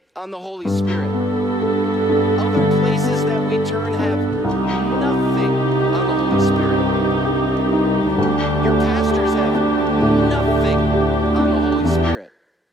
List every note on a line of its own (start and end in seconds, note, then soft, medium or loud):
0.65 2.53 G2 soft
0.65 4.42 G2 soft
0.65 4.42 B3 soft
0.65 4.42 A4 soft
1.13 1.90 B3 soft
1.61 2.38 A4 soft
2.09 2.85 D4 soft
2.56 3.32 D3 soft
3.04 3.79 B3 soft
3.52 4.27 A4 soft
3.99 4.46 D4 soft
4.44 6.27 C2 soft
4.44 8.14 C2 soft
4.44 8.13 D#4 soft
4.44 8.16 G4 soft
4.92 5.67 C4 soft
5.40 6.14 G4 soft
5.85 6.60 D#4 soft
6.31 7.06 G2 soft
6.78 7.53 C4 soft
7.25 7.99 G4 soft
7.72 8.18 D#4 soft
8.17 11.82 D2 soft
8.17 9.96 D2 soft
8.17 11.81 D4 soft
8.17 11.82 G4 soft
8.65 9.36 A3 soft
9.10 9.82 G4 soft
9.54 10.28 D4 soft
10.01 10.75 A2 soft
10.47 11.21 A3 soft
10.94 11.68 G4 soft
11.39 11.86 D4 soft
11.85 12.15 E2 soft
11.85 12.15 D4 soft
11.85 12.15 G4 soft